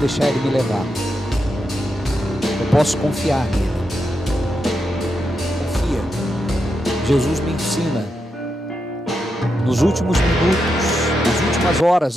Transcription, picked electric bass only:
0.00 0.16 A#1 medium
0.22 0.53 A#1 medium
0.59 0.90 A#1 medium
0.96 1.27 G1 medium
1.32 1.64 C1 medium
1.70 2.01 G1 medium
2.05 2.37 C1 medium
2.43 2.75 C1 medium
2.80 3.12 C1 medium
3.17 3.49 E1 medium
3.54 3.85 F1 medium
3.91 4.23 F1 medium
4.27 4.59 F1 medium
4.65 4.97 F1 medium
5.01 5.33 F1 medium
5.39 5.70 F1 medium
5.75 6.07 D#1 medium
6.13 6.44 A#1 medium
6.49 6.81 D#1 medium
6.87 7.18 D#1 medium
7.24 7.55 D#1 medium
7.61 7.92 A#1 medium
10.16 10.49 D#1 loud
10.53 10.86 D#1 medium
10.90 11.23 D#1 medium
11.26 11.59 D#1 medium
11.62 11.80 D#1 medium

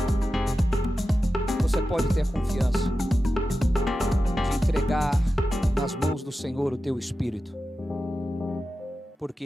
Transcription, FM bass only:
0.00 0.27 F1 medium
0.34 0.65 F1 loud
0.73 1.03 F1 loud
1.23 1.53 F1 medium
1.60 1.91 F1 medium
1.99 2.29 F1 medium
2.36 2.66 F1 loud
2.75 3.04 F1 medium
3.25 3.55 F1 medium
3.62 3.92 F1 medium
4.01 4.31 F1 medium
4.37 4.68 F1 loud
4.76 5.06 F1 loud
5.27 5.57 F1 medium
5.63 5.72 F1 loud
6.02 6.10 F2 medium

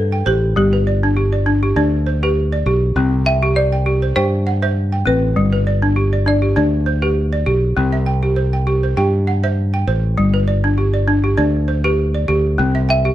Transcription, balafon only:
0.00 0.12 C5 medium
0.00 0.26 E5 medium
0.00 0.12 F#5 medium
0.12 0.56 G5 medium
0.26 0.56 C5 medium
0.56 0.86 G3 medium
0.73 1.16 B4 medium
0.87 1.31 D5 medium
1.03 1.33 D4 medium
1.17 1.62 G4 medium
1.33 1.75 D5 medium
1.46 1.75 D4 medium
1.63 2.06 G4 medium
1.76 2.06 D4 medium
1.76 2.23 D5 medium
2.06 2.53 C5 medium
2.23 2.53 G4 medium
2.23 2.67 B4 medium
2.52 2.96 D5 medium
2.66 2.96 G4 medium
2.96 3.26 C4 medium
3.26 3.71 G5 medium
3.43 3.73 G4 medium
3.56 4.01 C5 medium
3.73 4.15 G5 medium
3.86 4.15 G4 medium
4.02 4.46 C5 medium
4.16 4.46 G4 medium
4.16 4.63 G5 medium
4.47 4.93 F#5 medium
4.62 4.93 C5 medium
4.62 5.06 E5 medium
4.92 5.36 G5 medium
5.06 5.36 C4 medium
5.36 5.66 G3 medium
5.53 5.97 B4 medium
5.67 6.12 D5 medium
5.82 6.13 D4 medium
5.96 6.41 G4 medium
6.13 6.55 D5 medium
6.26 6.55 D4 medium
6.42 6.86 G4 medium
6.56 6.87 D4 medium
6.56 7.03 D5 medium
6.86 7.33 C5 medium
7.02 7.33 G4 medium
7.02 7.47 B4 medium
7.33 7.77 D5 medium
7.46 7.77 G4 medium
7.77 8.07 C4 medium
7.93 8.37 E5 medium
8.06 8.52 G5 medium
8.23 8.53 G4 medium
8.36 8.82 C5 medium
8.53 8.96 G5 medium
8.67 8.96 G4 medium
8.83 9.27 C5 medium
8.97 9.27 G4 medium
8.97 9.44 G5 medium
9.27 9.74 F#5 medium
9.44 9.74 C5 medium
9.44 9.88 E5 medium
9.74 10.18 G5 medium
9.88 10.18 C5 medium
10.18 10.48 G3 medium
10.34 10.78 B4 medium
10.48 10.92 D5 medium
10.64 10.94 D4 medium
10.78 11.23 G4 medium
10.94 11.36 D5 medium
11.08 11.36 D4 medium
11.24 11.68 G4 medium
11.37 11.68 D4 medium
11.37 11.84 D5 medium
11.68 12.15 C5 medium
11.84 12.15 G4 medium
11.84 12.29 B4 medium
12.14 12.59 D5 medium
12.28 12.59 G4 medium
12.58 12.89 C4 medium
12.75 13.15 E5 medium
12.89 13.15 G5 medium
13.05 13.15 G4 medium

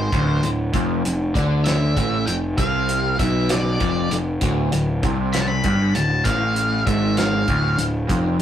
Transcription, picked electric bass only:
0.12 0.41 D1 medium
0.43 0.72 D1 medium
0.74 1.02 F1 medium
1.05 1.33 F1 medium
1.35 1.93 D2 medium
1.97 2.25 A1 medium
2.27 2.56 F1 medium
2.58 3.15 C2 medium
3.19 3.76 B1 medium
3.81 4.09 F1 medium
4.11 4.39 F1 medium
4.42 4.70 D1 medium
4.72 5.01 D1 medium
5.03 5.60 C2 medium
5.65 5.93 G1 medium
5.95 6.23 D1 medium
6.26 6.83 A1 medium
6.87 7.44 G#1 medium
7.48 7.77 D1 medium
7.78 8.07 D1 medium
8.09 8.38 F1 medium

